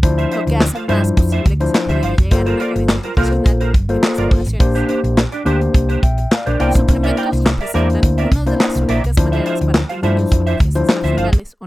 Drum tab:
HH |xxxx-xxxxxxx-xxx|xxxx-xoxxxxx-xox|xxxx-xxxxxxx-xxx|xxxx-xxxxxxx-xxx|
CP |----x-------x---|----x-------x---|----x-------x---|----x-------x---|
SD |----o-------o---|----o-------o---|----o-------o---|----o-------o---|
BD |o-------o-o----o|o-----o-o-o---o-|o-------o-o----o|o-------o-o-----|

HH |xxxx-xxxxxxx-xxx|
CP |----x-------x---|
SD |----o-------o---|
BD |o-------o-o----o|